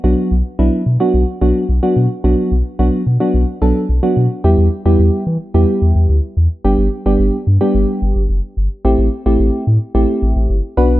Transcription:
<<
  \new Staff \with { instrumentName = "FM electric piano" } { \time 4/4 \key e \minor \tempo 4 = 109 <fis b d' fis'>8 r8 <fis b d' e'>8 r16 <fis b d' fis'>8 r16 <fis b d' fis'>8 r16 <fis b d' fis'>8 r16 | <fis b d' fis'>8 r8 <fis b d' fis'>8 r16 <fis b d' fis'>8 r16 <fis b d' a'>8 r16 <fis b d' fis'>8 r16 | <g b e' g'>8 r16 <g b e' g'>8. r8 <g b e' g'>4 r4 | <g b d' g'>8 r16 <g b d' g'>8 r8 <g b d' g'>4 r4 r16 |
<a c' e' g'>8 r16 <a c' e' g'>8. r8 <a c' e' g'>4 r8 <b d' fis' b'>8 | }
  \new Staff \with { instrumentName = "Analog synth bass" } { \clef bass \time 4/4 \key e \minor b,,16 r16 b,,16 r16 b,,16 r16 b,16 r16 b,,16 r16 b,,16 r16 b,,16 r16 b,16 r16 | b,,16 r16 b,,16 r16 b,,16 r16 b,16 r16 b,,16 r16 b,,16 r16 b,,16 r16 b,16 r16 | e,16 e,16 r16 e,16 e,16 r16 e16 r16 e,16 r16 e,16 e,16 d,16 r16 e,16 r16 | g,,16 g,,16 r16 g,,16 g,,16 r16 g,16 r16 g,,16 r16 g,,16 g,,16 fis,,16 r16 g,,16 r16 |
a,,16 a,,16 r16 a,,16 a,,16 r16 a,16 r16 a,,16 r16 a,,16 a,,16 g,,16 r16 b,,8 | }
>>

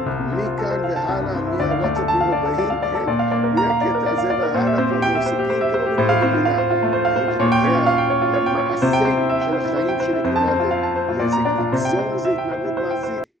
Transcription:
<<
  \new Staff \with { instrumentName = "Grand piano" } { \time 3/4 \key f \major \tempo 4 = 124 << { r4. r16 a''16 r8. e'16 | r4 a''8 r4. | r4 bes''8 r4. | r4 g''8 r4. |
r16 f''8 r2 r16 | r16 g''8 r2 r16 | r16 g''8 r2 r16 | r16 a''8 r4. bes''8 r16 |
r16 g''8 r2 r16 | } \\ { r2. | d''16 f''16 d''16 a'8 f''16 d''16 a'16 d''16 f''16 d''16 a'16 | d''16 f''16 d''16 bes'8 f''16 d''16 bes'16 d''16 f''16 d''16 bes'16 | c''16 e''16 c''16 g'8 e''16 c''16 g'16 c''16 e''16 c''16 g'16 |
c''8 c''16 f'16 f''16 c''16 f'16 a16 c''16 f''16 c''16 f'16 | des''8 des''16 f'16 f''16 g''16 des''16 f'16 des''16 g''16 des''16 f'16 | c''8 c''16 e'16 e''16 g''16 c''16 e'16 c''16 g''16 c''16 e'16 | c''8 c''16 f'16 f''16 a''16 c''16 f'16 d''8 d''16 f'16 |
c''8 c''16 e'16 e''16 g''16 c''16 e'16 c''16 g''16 c''16 e'16 | } >> }
  \new Staff \with { instrumentName = "Grand piano" } { \time 3/4 \key f \major c,16 c16 c'16 f'16 a'16 c''16 f''8 c,16 g,16 c'8 | d,8 a8 r2 | bes,8 bes8 r2 | bes,8 c'8 r2 |
a,8 c'8 r2 | bes,8 des'8 r2 | c8 c'8 r2 | f,8 c'8 r4 bes,8 d'8 |
c8 c'8 r2 | }
>>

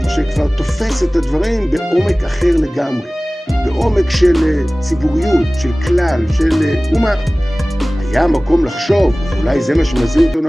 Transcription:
<<
  \new Staff \with { instrumentName = "Violin section" } { \time 4/4 \key c \minor \tempo 4 = 139 f''8 ees''8 d''4 c''8 b'4 c''8 | f''8 ees''8 d''4 c''8 d''8 ees''4 | f''8 ees''8 d''4 c''8 b'4 c''8 | f''8 ees''8 d''4 c''8 d''8 ees''4 |
f''8 ees''8 d''4 c''8 b'4 c''8 | f''8 ees''8 d''4 c''8 d''8 ees''4 | }
  \new Staff \with { instrumentName = "Grand piano" } { \time 4/4 \key c \minor <g g' b' d''>1 | <f f' aes' c''>1 | <c c' ees' g'>1~ | <c c' ees' g'>2.~ <c c' ees' g'>8 <c c' ees' g'>8 |
r1 | r1 | }
  \new Staff \with { instrumentName = "Analog synth pad" } { \time 4/4 \key c \minor r1 | r1 | <c g ees'>1~ | <c g ees'>1 |
<d' b'>1 | <f c' aes'>1 | }
  \new Staff \with { instrumentName = "808-style bass" } { \clef bass \time 4/4 \key c \minor g,,8 f,,16 d,16 g,,8 g,,2~ g,,8 | r8 f,16 f,,8. aes,,8 r2 | c,8. g,16 c,8 c,2~ c,8~ | c,8 c,4 c,8 ees,8 c,8 g,8 c,8 |
g,,8 f,,16 d,16 g,,8 g,,2~ g,,8 | r8 f,16 f,,8. aes,,8 r8 f,,4 f,,8 | }
  \new DrumStaff \with { instrumentName = "Drums" } \drummode { \time 4/4 <hh bd>8. <hh bd>16 r8 <hh bd ss>16 hh16 <hc sn>8. hh16 r16 hh8. | hh8. <hh bd>16 r8 <hh ss>16 hh32 hh32 r4 r4 | <hh bd>8. <hh bd>16 r8 <hh bd ss>16 hh16 <hc sn>8. hh16 r16 hh8. | hh8. hh16 r8 <hh ss>16 hh16 hh8 bd16 hh16 <hc sn>16 hh8 hh16 |
<hh bd>8. <hh bd>16 r8 <hh bd ss>16 hh16 <hc sn>8. hh16 r16 hh8. | r8. bd16 r8 ss8 r8 bd8 <hc sn>8 <ss sn>8 | }
>>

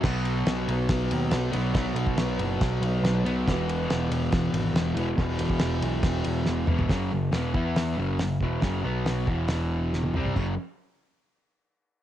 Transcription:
<<
  \new Staff \with { instrumentName = "Distorted electric guitar" } { \clef bass \time 4/4 \key e \lydian \tempo 4 = 140 <b, fis b>2.~ <b, fis b>8 <b, fis b>8 | <b, fis b>2.~ <b, fis b>8 <b, fis b>8 | <e, b, e>2.~ <e, b, e>8 <e, b, e>8 | <e, b, e>2.~ <e, b, e>8 <e, b, e>8 |
<fis, cis fis>8 <fis, cis>8 <e, b, e>8 <e b e'>4 <fis, cis fis>8 <fis, cis>8 <e, b, e>8 | <fis, cis fis>8 <b, fis b>4 <e, b, e>2 <c g c'>8 | <fis, cis fis>8 r2. r8 | }
  \new Staff \with { instrumentName = "Picked electric bass" } { \clef bass \time 4/4 \key e \lydian b,,4 b,,8 b,,8 b,,8 dis,8 b,,8 b,,8 | b,,8 b,,8 b,,8 fis,,8 b,,8 b,,8 b,,4 | e,,4 e,,8 e,,8 e,,8 gis,,8 e,,8 e,,8 | e,,8 e,,8 e,,8 b,,8 e,,8 e,,8 e,,4 |
fis,,8 fis,,8 e,,8 e,4 fis,,8 fis,,8 e,,8 | fis,,8 b,,4 e,,2 c,8 | fis,,8 r2. r8 | }
  \new DrumStaff \with { instrumentName = "Drums" } \drummode { \time 4/4 <cymc bd sn>8 cymr8 <cymr sn>8 cymr8 <bd cymr sn>8 cymr8 <cymr sn>8 cymr8 | <bd cymr sn>8 cymr16 bd16 <cymr sn>8 cymr8 <bd cymr sn>8 cymr8 <cymr sn>8 cymr8 | <bd cymr sn>8 cymr8 <cymr sn>8 cymr8 <bd cymr sn>8 cymr8 <cymr sn>8 cymr8 | <bd cymr sn>8 cymr16 bd16 <cymr sn>8 cymr8 <bd cymr sn>8 cymr8 sn8 toml16 tomfh16 |
<hho bd sn>4 <hho sn>8 bd8 <hho sn>4 <hho sn>8 bd8 | <hho bd sn>4 <hho sn>8 bd8 <hho sn>4 sn16 tommh16 toml16 tomfh16 | <cymc bd>4 r4 r4 r4 | }
>>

